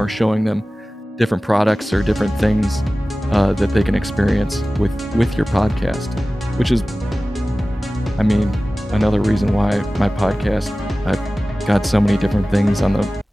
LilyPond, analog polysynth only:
\new Staff \with { instrumentName = "Analog polysynth" } { \clef bass \time 4/4 \key cis \dorian \tempo 4 = 127 r1 | <cis gis cis'>4. <cis gis cis'>4~ <cis gis cis'>16 <cis gis cis'>4~ <cis gis cis'>16 | <cis gis cis'>4. <cis gis cis'>4~ <cis gis cis'>16 <cis gis cis'>4~ <cis gis cis'>16 | <b, fis b>4. <b, fis b>4~ <b, fis b>16 <b, fis b>4~ <b, fis b>16 |
<b, fis b>4. <b, fis b>4~ <b, fis b>16 <b, fis b>4~ <b, fis b>16 | <gis dis' gis'>4. <gis dis' gis'>4~ <gis dis' gis'>16 <gis dis' gis'>4~ <gis dis' gis'>16 | <gis dis' gis'>4. <gis dis' gis'>4~ <gis dis' gis'>16 <gis dis' gis'>4~ <gis dis' gis'>16 | }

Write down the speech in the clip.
or showing them different products or different things uh, that they can experience with with your podcast which is i mean another reason why my podcast i've got so many different things on the